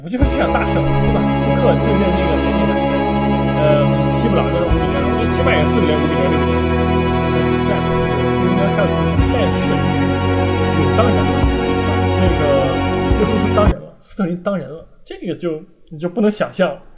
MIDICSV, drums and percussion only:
0, 0, Header, 1, 2, 480
1, 0, Start_track
1, 0, Tempo, 500000
1, 13167, End_track
2, 0, Start_track
2, 0, Title_t, "Taiko and cinematic ensemble drums"
2, 207, Note_on_c, 9, 41, 53
2, 303, Note_off_c, 9, 41, 0
2, 1016, Note_on_c, 9, 41, 33
2, 1112, Note_off_c, 9, 41, 0
2, 4510, Note_on_c, 9, 41, 58
2, 4606, Note_off_c, 9, 41, 0
2, 8817, Note_on_c, 9, 41, 64
2, 8913, Note_off_c, 9, 41, 0
2, 10970, Note_on_c, 9, 41, 89
2, 11066, Note_off_c, 9, 41, 0
2, 11772, Note_on_c, 9, 41, 74
2, 11868, Note_off_c, 9, 41, 0
2, 12577, Note_on_c, 9, 41, 67
2, 12673, Note_off_c, 9, 41, 0
2, 13115, Note_on_c, 9, 41, 92
2, 13167, Note_off_c, 9, 41, 0
2, 13167, End_track
0, 0, End_of_file